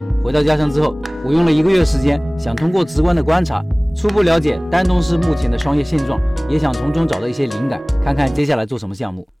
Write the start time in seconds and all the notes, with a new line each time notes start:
Already playing: F#3 G#3 B3 C#4 D#4 A#4 B4
0.10 G#1, kick
0.65 B3 G#4
1.04 D#4 B4, finger snap
1.41 F#4 D#5
1.79 C#2 D#3 E3 B3 G#4 E5, kick
2.58 finger snap
2.96 C#2, kick
3.52 G#2
3.71 C#2, kick
4.08 B3 F#4, finger snap
4.46 B3 G#4
4.85 B1 D#3 A#3 C#4 F#4 C#5, kick, closed hi-hat
5.15 D5
5.22 B1 F#4 D#5, closed hi-hat
5.42 B1, kick, closed hi-hat
5.60 finger snap, closed hi-hat
5.98 E4 C#5, closed hi-hat
6.18 B1, kick
6.36 D#4 B4, closed hi-hat
6.74 F#4 D#5, closed hi-hat
7.13 finger snap, closed hi-hat
7.51 E4 C#5, closed hi-hat
7.89 B1 C#4 A#4, kick, closed hi-hat
8.26 D#3 A#3 C#4 F#4, closed hi-hat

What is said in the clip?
回到家乡之后，我用了一个月时间，想通过直观的观察，初步了解丹东市目前的商业现状，也想从中找到一些灵感，看看接下来做什么项目。